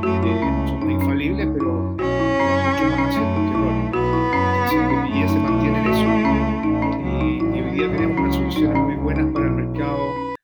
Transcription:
0.03 double bass F#2, cello A3, marimba F#4
0.23 cello A3, marimba E4
0.42 double bass C#2, marimba C#4
0.81 double bass F#2, marimba D#4
1.01 marimba C#4
1.22 double bass C#2
1.41 marimba D#4
1.60 double bass F#2, marimba E4
1.99 double bass B1, cello C#4, marimba F#4
2.20 marimba E4
2.39 double bass F#2, marimba C#4
2.79 double bass B1, marimba D#4
2.98 marimba C#4
3.16 double bass F#2, cello A3
3.36 marimba D#4
3.55 double bass B1, marimba E4
3.93 double bass B1, cello B3, marimba F#4
4.13 marimba E4
4.32 double bass F#2, marimba C#4
4.70 double bass B1, marimba D#4
4.90 marimba C#4
5.09 double bass F#2, cello A3
5.29 marimba D#4
5.47 double bass B1, marimba E4
5.86 double bass A1, marimba F#4
6.06 marimba E4
6.25 double bass C#2, marimba C#4
6.64 double bass A1, marimba D#4
6.83 marimba C#4
7.02 double bass C#2, cello F#3
7.21 marimba D#4
7.40 double bass A1, marimba E4
7.79 double bass A1, marimba F#4
7.98 marimba E4
8.18 double bass C#2, marimba C#4
8.56 double bass A1, marimba D#4
8.75 marimba C#4
8.97 double bass C#2
9.16 marimba D#4
9.36 double bass B1, marimba E4
9.77 marimba D#4, cello B4
10.17 marimba C#4

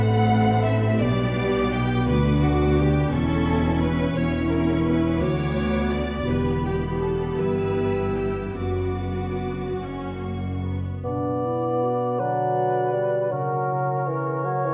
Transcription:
Already playing: double bass section A1, cello section A2, harp A2 D4 D5, french horn section A3, viola section C4 A4, violin section F#5 B5
0.30 harp C4
0.64 harp D4 D5, violin section E5
1.00 double bass section B1, cello section B2, harp B2, french horn section G3, viola section B3 G4, violin section D5 D6
1.38 harp B3
1.73 harp D5, violin section G5
2.07 cello section D2, double bass section D2, harp D3, viola section B3 F#4, french horn section D4, violin section B4 D6
2.42 harp B3, violin section F#4
2.77 harp F#4 D5, violin section G4
3.11 double bass section E1, cello section E2, harp E3, viola section C#4 E4, french horn section C#4, violin section A4 C#6
3.48 harp C#4
3.81 harp G4 C#5, violin section B4
4.15 double bass section E1, cello section E2, harp E3, viola section C#4 E4, french horn section E4, violin section C#5 C#6
4.51 harp C#4, violin section A#4
4.87 harp F#4 A#4, violin section B4
5.21 double bass section D2, cello section D2, harp D3, viola section B3 F#4, french horn section F#4, violin section C#5 D6
5.57 harp B3
5.92 harp F#4 B4, violin section D5
6.25 double bass section E1, cello section E2, harp E3, viola section B3 G4, french horn section G4, violin section B4 B5
6.65 harp B3, violin section G4
7.01 harp G4, violin section A4
7.38 double bass section G1, cello section G2, viola section E4, violin section B4 E6
8.16 harp B3, violin section G4
8.58 double bass section F#1, harp F#2, cello section F#2, viola section B3 F#4, violin section F#4 D6, french horn section F#4
9.00 harp D4
9.40 harp F#4 B4
9.80 double bass section F#1, cello section F#2, harp F#2, viola section C#4, violin section C#6
10.21 viola section A#3, harp C#4
10.63 viola section B3, harp F#4 A#4
11.04 harp B2, bassoon B3, french horn section B3, clarinet D4, cor anglais D5
11.45 harp D4, clarinet E4
11.83 clarinet F#4, harp B4
12.19 french horn section D3, bassoon F#3, cor anglais B4, flute D5, harp D5
12.58 harp F#4
12.93 bassoon G3, harp D4
13.30 harp C#3, french horn section C#3, bassoon F#3, flute A#4, clarinet A#4, cor anglais C#5
13.70 harp E4
14.07 bassoon E3, harp A#4
14.45 bassoon F#3, flute C#5, harp E5
14.65 bassoon E3

